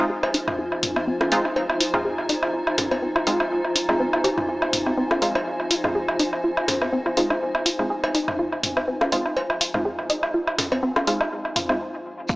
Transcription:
Already playing: synth drone D#4, ambient pad F4 C5 G#5
0.10 synth arpeggio sound G#4
0.23 cowbell, low woodblock
0.34 synth arpeggio sound D#4, open hi-hat
0.48 mid tom, low woodblock
0.59 synth arpeggio sound F4
0.72 low woodblock
0.83 mid tom, open hi-hat
0.96 synth arpeggio sound C4, low woodblock
1.07 synth arpeggio sound C4
1.21 synth arpeggio sound F4, high bongo, low woodblock
1.32 synth stab G#3 C4 D#4 F4, open hi-hat
1.45 synth arpeggio sound D#4, low woodblock
1.56 cowbell
1.70 low woodblock
1.80 synth arpeggio sound F4, open hi-hat
1.94 synth stab G#3 C4 D#4 F4, mid tom, low woodblock
2.05 synth arpeggio sound G#4
2.18 low woodblock
2.29 synth arpeggio sound D#4, open hi-hat
2.43 low woodblock
2.54 synth arpeggio sound F4
2.67 low woodblock
2.78 mid tom, open hi-hat, high bongo
2.91 synth arpeggio sound C4, cowbell, low woodblock
3.02 synth arpeggio sound C4
3.16 synth arpeggio sound F4, low woodblock
3.27 synth stab G#3 C4 D#4 F4, open hi-hat
3.40 synth arpeggio sound D#4, low woodblock
3.65 low woodblock
3.76 synth arpeggio sound D#4, open hi-hat
3.89 synth stab G#3 C4 D#4 F4, low woodblock
4.00 synth arpeggio sound C4
4.13 synth arpeggio sound F4, low woodblock
4.24 synth arpeggio sound G4, open hi-hat, cowbell
4.38 synth arpeggio sound F4, mid tom, low woodblock
4.49 synth arpeggio sound F4
4.62 low woodblock
4.73 mid tom, open hi-hat
4.86 synth arpeggio sound C4, low woodblock
4.98 synth arpeggio sound C4
5.11 synth arpeggio sound F4, high bongo, low woodblock
5.22 synth stab G#3 C4 D#4 F4, open hi-hat
5.35 synth arpeggio sound D#4, cowbell, low woodblock
5.60 low woodblock
5.71 synth arpeggio sound F4, open hi-hat
5.84 synth stab G#3 C4 D#4 F4, mid tom, low woodblock
5.95 synth arpeggio sound G#4
6.08 low woodblock
6.19 synth arpeggio sound D#4, open hi-hat
6.33 low woodblock
6.44 synth arpeggio sound F4
6.57 low woodblock
6.68 mid tom, open hi-hat, cowbell, high bongo
6.82 synth arpeggio sound C4, low woodblock
6.93 synth arpeggio sound C4
7.06 synth arpeggio sound F4, low woodblock
7.17 synth stab G#3 C4 D#4 F4, open hi-hat
7.30 synth arpeggio sound D#4, low woodblock
7.55 low woodblock
7.66 synth arpeggio sound F4, open hi-hat
7.79 synth stab G#3 C4 D#4 F4, low woodblock
7.90 synth arpeggio sound G#4
8.04 cowbell, low woodblock
8.15 synth arpeggio sound D#4, open hi-hat
8.28 mid tom, low woodblock
8.39 synth arpeggio sound F4
8.52 low woodblock
8.63 mid tom, open hi-hat
8.77 synth arpeggio sound C4, low woodblock
8.88 synth arpeggio sound C4
9.01 synth arpeggio sound F4, high bongo, low woodblock
9.12 synth stab G#3 C4 D#4 F4, open hi-hat
9.25 synth arpeggio sound D#4, low woodblock
9.37 cowbell
9.50 low woodblock
9.61 synth arpeggio sound F4, open hi-hat
9.74 synth stab G#3 C4 D#4 F4, mid tom, low woodblock
9.85 synth arpeggio sound G#4
9.99 low woodblock
10.10 synth arpeggio sound D#4, open hi-hat
10.23 low woodblock
10.34 synth arpeggio sound F4
10.47 low woodblock
10.58 mid tom, open hi-hat, high bongo
10.72 synth arpeggio sound C4, cowbell, low woodblock
10.83 synth arpeggio sound C4
10.96 synth arpeggio sound F4, high bongo, low woodblock
11.07 synth stab G#3 C4 D#4 F4, open hi-hat
11.21 synth arpeggio sound D#4, low woodblock
11.45 low woodblock
11.56 synth arpeggio sound F4, mid tom, open hi-hat
11.69 synth stab G#3 C4 D#4 F4, low woodblock
12.29 synth arpeggio sound F4, kick, closed hi-hat, shekere

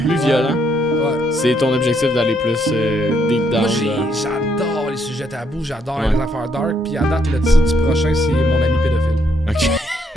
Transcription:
0.04 felt piano D#3
0.09 alto saxophone G4
0.48 felt piano A#3, alto saxophone A#4
0.91 felt piano D#4
1.38 alto saxophone C5
2.66 felt piano D#3
3.09 felt piano A#3, alto saxophone A#4
3.52 felt piano G#3, alto saxophone G#4
3.97 felt piano D#4, alto saxophone G#4
4.41 felt piano G#3
6.14 felt piano D#4
6.56 felt piano G#3
7.00 fingered electric bass D#2, felt piano D#3, alto saxophone G4
7.43 felt piano A#3, alto saxophone A#4
7.66 fingered electric bass D#2
7.88 felt piano D#3
8.32 fingered electric bass D#2, alto saxophone C5
8.75 fingered electric bass D#2
9.55 alto saxophone D#5
9.62 felt piano A#3, alto saxophone C#5

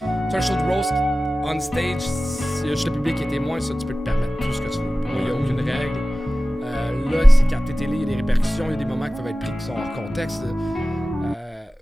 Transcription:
Already playing: clean electric guitar D3 A3 C#4 F#4
0.05 fingered electric bass A1, soft synth lead F#5
0.37 fingered electric bass B1, clean electric guitar B3 D4 A4 C#5
0.72 clean electric guitar D4 A4 C#5
0.91 fingered electric bass C#2
1.72 fingered electric bass F#1, clean electric guitar B3 D4 A4 C#5
2.06 fingered electric bass E1
2.38 fingered electric bass F#1, clean electric guitar B3 D4 A4 C#5
2.73 fingered electric bass A1
3.05 fingered electric bass B1, clean electric guitar B3 D4 A4 C#5
3.59 fingered electric bass D2
4.06 fingered electric bass B1, clean electric guitar D4 A4 C#5
4.38 fingered electric bass C#2, clean electric guitar B3 D4 A4 C#5
4.74 fingered electric bass A1
5.05 clean electric guitar B3 D4 A4
5.09 clean electric guitar C#5
5.41 fingered electric bass A1
5.73 fingered electric bass B1, clean electric guitar B3 D4 A4 C#5
6.27 fingered electric bass C#2
6.73 fingered electric bass B1, clean electric guitar A4 C#5
6.77 clean electric guitar D4
7.07 fingered electric bass D2, clean electric guitar B3 D4
7.13 clean electric guitar C#5
7.42 fingered electric bass B1
7.75 fingered electric bass A1, soft synth lead G#3
8.09 fingered electric bass G#1
8.42 fingered electric bass A1, clean electric guitar A2 C#4 E4, soft synth lead A3
9.12 soft synth lead C#4
9.42 fingered electric bass A1, clean electric guitar C#4 E4
9.46 clean electric guitar G#3
9.76 clean electric guitar G#3 C#4 E4, soft synth lead C#4
10.10 fingered electric bass A1, soft synth lead E4
10.44 fingered electric bass G#1
10.75 fingered electric bass E1, clean electric guitar F#4
10.80 clean electric guitar E3 G3
11.11 fingered electric bass E1, soft synth lead D4

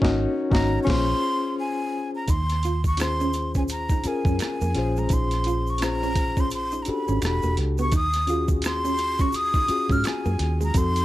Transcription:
Already playing: reed electric piano C#4 D#4 F#4 A#4
0.02 fingered electric bass G#1, reed electric piano C#4 D#4 F#4 C#5, kick, snare
0.50 fingered electric bass G#1, reed electric piano C#4 D#4 F#4 C#5, flute A#5, kick
0.55 snare
0.83 reed electric piano C#4 F4, flute C#6, kick, crash
0.87 fingered electric bass A#1, reed electric piano G#4 C5, flute C6, snare
1.59 flute G#5
2.15 flute A#5
2.28 fingered electric bass D#2, hollow-body jazz guitar D#4, flute C6, kick, closed hi-hat, shaker
2.49 cross-stick, closed hi-hat, shaker
2.63 hollow-body jazz guitar F4, closed hi-hat, shaker
2.84 flute C#6, kick, shaker
2.97 reed electric piano C#4 F4 G#4 C5, finger snap, closed hi-hat, shaker
3.01 flute C6, cross-stick
3.20 hollow-body jazz guitar C#4, shaker
3.33 muted hollow-body jazz guitar stroke, closed hi-hat, shaker
3.54 hollow-body jazz guitar C#4, flute G#5, kick, shaker
3.68 flute A#5, closed hi-hat, shaker
3.89 hollow-body jazz guitar D#4, kick, shaker
4.04 reed electric piano C#4 F4 G#4, flute G#5, muted fingered electric bass stroke, muted hollow-body jazz guitar stroke, closed hi-hat, shaker
4.08 reed electric piano A#4
4.25 fingered electric bass F#2, hollow-body jazz guitar C#4, kick, shaker
4.39 flute G#5, finger snap, cross-stick, closed hi-hat, shaker
4.61 fingered electric bass F2, hollow-body jazz guitar A#3, shaker
4.75 fingered electric bass A#1, reed electric piano C#4 F4 G#4 C5, muted hollow-body jazz guitar stroke, cross-stick, closed hi-hat
4.96 hollow-body jazz guitar G#3, flute A#5, shaker
5.09 fingered electric bass A#1, hollow-body jazz guitar D#4, kick, closed hi-hat, shaker
5.13 flute C6
5.31 cross-stick, closed hi-hat, shaker
5.44 hollow-body jazz guitar F4, closed hi-hat, shaker
5.67 flute C#6, shaker
5.78 reed electric piano C#4 F4, finger snap, closed hi-hat, shaker
5.82 reed electric piano G#4 C5, flute A#5, cross-stick
6.03 hollow-body jazz guitar C#4, shaker
6.16 muted hollow-body jazz guitar stroke, kick, closed hi-hat, shaker
6.37 hollow-body jazz guitar C#4, flute C6, kick, shaker
6.51 flute C6, closed hi-hat, shaker
6.72 hollow-body jazz guitar D#4, shaker
6.82 reed electric piano D4, flute A#5, closed hi-hat, shaker
6.87 reed electric piano F#4 G4 A4, flute B5, muted fingered electric bass stroke, muted hollow-body jazz guitar stroke
7.08 fingered electric bass G#1, hollow-body jazz guitar C#4, shaker
7.21 fingered electric bass E1, reed electric piano D4 F#4 G4 A4, finger snap, closed hi-hat, shaker
7.25 flute B5, cross-stick
7.42 fingered electric bass E1, hollow-body jazz guitar A#3, shaker
7.57 fingered electric bass C#2, muted hollow-body jazz guitar stroke, cross-stick, closed hi-hat
7.78 hollow-body jazz guitar B3, flute C#6, shaker
7.92 fingered electric bass D#2, hollow-body jazz guitar D#4, kick, closed hi-hat, shaker
7.96 flute D#6
8.13 cross-stick, closed hi-hat, shaker
8.27 reed electric piano C#4 F4 F#4 G#4, hollow-body jazz guitar F4, closed hi-hat, shaker
8.48 kick, shaker
8.62 flute C6, finger snap, closed hi-hat, shaker
8.66 cross-stick
8.85 hollow-body jazz guitar C#4, shaker
8.97 muted hollow-body jazz guitar stroke, closed hi-hat, shaker
9.19 hollow-body jazz guitar C#4, flute C#6, kick, shaker
9.32 flute D#6, closed hi-hat, shaker
9.54 hollow-body jazz guitar D#4, kick, shaker
9.68 reed electric piano C#4 F4 F#4 G#4, muted fingered electric bass stroke, muted hollow-body jazz guitar stroke, closed hi-hat, shaker
9.89 fingered electric bass G#2, hollow-body jazz guitar C#4, flute F6, kick, shaker
10.04 flute G#5, finger snap, cross-stick, closed hi-hat, shaker
10.26 fingered electric bass F#2, hollow-body jazz guitar A#3, shaker
10.39 fingered electric bass D#2, muted hollow-body jazz guitar stroke, cross-stick, closed hi-hat
10.61 hollow-body jazz guitar G#3, flute A#5, shaker
10.74 fingered electric bass F2, reed electric piano C4 D#4 F#4 A4, hollow-body jazz guitar D#4, flute C6, kick, closed hi-hat, shaker
10.96 closed hi-hat, shaker

